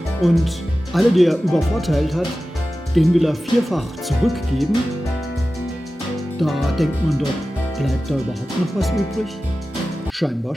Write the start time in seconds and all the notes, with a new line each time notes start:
Already playing: E4 G4 A4 C5 G5
0.05 G3 C4 E4 G4 A4 B4 D5, kick, tambourine, shaker
0.13 C5
0.22 G3 C4 E4 A4, shaker
0.36 kick, tambourine, shaker
0.54 G3 C4 E4 A4, tambourine, shaker
0.67 G3 C4 E4 A4, kick
0.85 snare, tambourine, shaker
0.99 A2 E3 G3 C4 E4 A4, snare, tambourine, shaker
1.17 shaker
1.30 tambourine, shaker
1.46 G3 C4 E4 G4 A4 C5 G5, shaker
1.61 D3 F3 C4 D4 F4 A4 C5 F5, kick, tambourine, shaker
1.79 shaker
1.92 F3 C4 D4 A4, kick, tambourine, shaker
2.11 shaker
2.23 D3 F3 C4 D4 A4, snare, tambourine, shaker
2.40 shaker
2.54 F3 C4 D4 F4 A4 C5 F5, kick, tambourine, shaker
2.73 C4 D4 A4, shaker
2.86 kick, tambourine, shaker
3.03 C4 D4 A4, tambourine, shaker
3.18 F3 C4 D4 A4
3.34 shaker
3.48 D3 F3 C4 D4 A4, snare, tambourine, shaker
3.66 shaker
3.79 tambourine
3.97 D4 F4 A4 C5 F5, shaker
4.01 C4
4.11 G2 D3 F3 B3 D4 F4 G4 B4 F5, kick, tambourine, shaker
4.29 shaker
4.42 F3 B3 F4, kick, tambourine, shaker
4.46 G4
4.60 shaker
4.74 G2 D3 F3 B3 F4 G4, snare, tambourine, shaker
4.91 shaker
5.05 F3 B3 D4 F4 G4 B4 E5, kick, tambourine, shaker
5.09 G4
5.23 F3 B3 F4 G4, shaker
5.36 kick, tambourine, shaker
5.54 F3 B3 F4 G4, tambourine, shaker
5.68 F3 B3 F4 G4, shaker
5.85 tambourine, shaker
5.99 G2 D3 F3 B3 F4 G4, snare, tambourine, shaker
6.18 shaker
6.31 tambourine
6.47 F3 B3 D4 F4 G4 B4 F5, shaker
6.61 C3 G3 A#3 C4 E4 G4 A#4 E5, kick, tambourine, shaker
6.80 shaker
6.93 G3 A#3 E4 G4, kick, tambourine
7.11 tambourine, shaker
7.24 C3 G3 A#3 E4 G4, snare, tambourine, shaker
7.42 shaker
7.54 G3 A#3 C4 E4 G4 A#4 E5, kick, tambourine
7.72 A#3 E4 G4, shaker
7.87 kick, tambourine, shaker
8.03 A#3 E4 G4, tambourine, shaker
8.17 G3 A#3 E4 G4, shaker
8.36 tambourine, shaker
8.48 C3 G3 A#3 E4 G4, snare, tambourine, shaker
8.68 shaker
8.80 A2 E3 G3 C4 E4 G4 A4 E5, kick, tambourine, shaker
8.98 tambourine, shaker
9.12 tambourine, shaker
9.30 shaker
9.42 G3 C4 E4 A4, kick, tambourine
9.62 tambourine, shaker
9.74 A2 E3 G3 C4 E4 A4, snare, tambourine, shaker
9.91 tambourine, shaker
10.05 G3 C4 E4 G4 A4, kick, tambourine